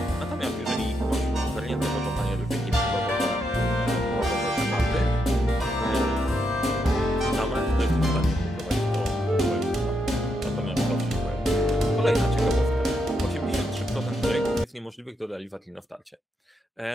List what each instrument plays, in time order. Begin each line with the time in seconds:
Already playing: saxophone section D4 F4
0.08 upright bass F2, steel-string acoustic guitar F3 A3 D#4 G4, kick, open hi-hat
0.43 steel-string acoustic guitar F3 A3 D#4 G4, snare, closed hi-hat
0.65 grand piano D#3 G3 A3 C4 F4, trumpet section G4 D#5 F5 A5, open hi-hat
0.77 upright bass C2, steel-string acoustic guitar F3 A3 D#4 G4, kick, open hi-hat
1.00 grand piano D#3 G3 A3 C4 D#4
1.12 steel-string acoustic guitar F3 A3 D#4 G4, snare, closed hi-hat
1.34 trumpet section F#4 C5 D5 A#5, open hi-hat
1.46 upright bass D2, steel-string acoustic guitar D3 A#3 C4 F#4, kick, open hi-hat
1.69 grand piano D3 F#3 A#3 C4 F4
1.80 steel-string acoustic guitar D3 A#3 C4 F#4, trumpet section F#4 C5 D5 A#5, snare, closed hi-hat
2.04 open hi-hat
2.16 upright bass A#1, steel-string acoustic guitar D3 A#3 C4 F#4, kick, open hi-hat
2.50 steel-string acoustic guitar D3 A#3 C4 F#4, snare, closed hi-hat
2.72 saxophone section D4 G4 A#4 F5, trumpet section G4 D5 F5 A5, kick, crash
2.84 upright bass G1, steel-string acoustic guitar G2 F3 A#3 D4
3.08 saxophone section A#3 F4 G4 D5
3.19 steel-string acoustic guitar G2 F3 A#3 D4, trumpet section G4 D5 F5 A#5, snare, closed hi-hat
3.41 upright bass D2, saxophone section A#3 F4 G4 C5
3.53 upright bass A#1, steel-string acoustic guitar G2 F3 A#3 D4, grand piano G3 A3 A#3 D4 F4, kick, open hi-hat
3.86 steel-string acoustic guitar G2 F3 A#3 D4, saxophone section G3 D4 F4 A#4, snare, closed hi-hat
3.99 upright bass D2
4.10 upright bass G#1, grand piano G3 A3 A#3 D4 G4
4.22 upright bass D2, steel-string acoustic guitar G2 F3 A#3 D4, saxophone section F3 A#3 D4 G4, trumpet section G4 D5 F5 G5, kick, open hi-hat
4.56 upright bass A1, steel-string acoustic guitar G2 F3 A#3 D4, snare, closed hi-hat
4.71 saxophone section G#4
4.79 saxophone section G3 D4 F4 A4, grand piano G3 A3 A#3 D4 F4, kick, crash
4.91 upright bass A#1, steel-string acoustic guitar G2 F3 A#3 D4
5.26 upright bass B1, steel-string acoustic guitar G2 F3 A#3 D4, grand piano G3 A3 A#3 D4 G4, snare, closed hi-hat
5.47 saxophone section G3 D4 F4 A#4, open hi-hat
5.59 upright bass C2, steel-string acoustic guitar C3 E3 A#3 D4, saxophone section A#3 E4 G4 C5, trumpet section E4 C5 D5 A#5, kick, open hi-hat
5.81 saxophone section G3 D4 E4 A#4, grand piano G3 A#3 C4 D4 E4
5.92 saxophone section E3 A#3 D4 G4, snare, closed hi-hat
5.96 steel-string acoustic guitar C3 E3 A#3 D4
6.16 open hi-hat
6.27 upright bass G1, steel-string acoustic guitar C3 E3, saxophone section A#3 E4 G4 C5, kick, open hi-hat
6.31 steel-string acoustic guitar A#3 D4
6.63 steel-string acoustic guitar C3 E3 A#3 D4, snare, closed hi-hat
6.84 saxophone section G3 C4 D#4 A4, grand piano G3 A3 C4 D#4 G4, muted upright bass stroke, kick, crash
6.98 upright bass F1, steel-string acoustic guitar F3 A3 D#4
7.02 steel-string acoustic guitar G4
7.20 trumpet section F4 A4 D#5 G5
7.33 saxophone section D#3 A3 C4 G4, steel-string acoustic guitar F3 A3 D#4 G4, snare, closed hi-hat
7.55 upright bass G2, saxophone section E3 A#3 D4 G4, grand piano G3 A#3 C4 D4 E4, open hi-hat
7.67 upright bass C2, steel-string acoustic guitar C3 E3 A#3 D4
7.79 snare
7.90 mid tom
8.01 steel-string acoustic guitar C3 E3 A#3 D4, grand piano G3 A#3 C4 D4 E4, trumpet section E4 C5 D5 C6, snare
8.23 upright bass E2, kick, crash
8.36 upright bass F2, saxophone section D#3 G3 A3 F4, steel-string acoustic guitar F3 A3 D#4 G4, kick
8.59 muted upright bass stroke, ride
8.69 upright bass A2, steel-string acoustic guitar F3 A3 D#4 G4, alto saxophone G4, kick, snare, hi-hat pedal, ride
8.94 ride
9.05 upright bass G2, steel-string acoustic guitar F3 A3 D#4 G4, kick, ride
9.28 alto saxophone A4
9.39 upright bass F2, steel-string acoustic guitar F3 A3 D#4 G4, grand piano G3 A3 C4 D#4 F4, alto saxophone F4, kick, snare, hi-hat pedal, ride
9.62 alto saxophone G4, ride
9.73 upright bass A#1, steel-string acoustic guitar A#2 G#3 C4 D4, saxophone section C3 G#3 A#3 D4, alto saxophone G#4, kick, ride
10.08 upright bass C2, steel-string acoustic guitar A#2 G#3 C4 D4, kick, snare, hi-hat pedal, ride
10.29 muted upright bass stroke
10.42 upright bass D2, steel-string acoustic guitar A#2 G#3 C4 D4, kick, ride
10.76 upright bass A#1, steel-string acoustic guitar A#2 G#3 C4 D4, grand piano G#3 A#3 C4 D4 F4, kick, snare, hi-hat pedal, ride
11.00 ride
11.11 upright bass F1, saxophone section D#3 G3 A3 F4, steel-string acoustic guitar F3 A3 D#4 G4, kick, ride
11.45 upright bass G1, steel-string acoustic guitar F3 A3 D#4 G4, alto saxophone A4, kick, snare, hi-hat pedal, ride
11.69 ride
11.80 upright bass A1, steel-string acoustic guitar F3 A3 D#4 G4, grand piano G3 A3 C4 D#4 F4, kick, ride
12.04 alto saxophone A#4
12.15 upright bass A#1, steel-string acoustic guitar F3 A3 D#4 G4, alto saxophone G4, kick, snare, hi-hat pedal, ride
12.38 grand piano A#3 C4 D4 D#4 G4, alto saxophone A4, snare, ride
12.49 upright bass C2, saxophone section C3 A#3 D#4, steel-string acoustic guitar C3 A#3 D#4 G4, alto saxophone A#4, kick, ride
12.84 upright bass D#2, steel-string acoustic guitar C3 A#3 D#4 G4, kick, snare, hi-hat pedal, ride
13.06 grand piano A3 C4 D#4 F4 G4, muted upright bass stroke, ride
13.18 upright bass F2, saxophone section D#3 G3 A3 F4, steel-string acoustic guitar F3 A3 D#4 G4, kick, ride
13.42 grand piano A3 C4 D#4 F4 G4
13.53 upright bass G2, steel-string acoustic guitar F3 A3 D#4 G4, kick, snare, hi-hat pedal, ride
13.76 ride
13.85 upright bass A#2, steel-string acoustic guitar A#2 G#3 C4, saxophone section C3 G#3 A#3 D4, kick, ride
13.89 steel-string acoustic guitar D4
14.00 snare
14.12 snare
14.22 upright bass D#2, steel-string acoustic guitar A#2 G#3 C4 D4, alto saxophone A#4, kick, snare, hi-hat pedal, ride
14.44 grand piano A#3 C4 D4 F4 G#4, muted upright bass stroke, ride
14.56 upright bass F2, steel-string acoustic guitar A#2 G#3 C4 D4, kick, ride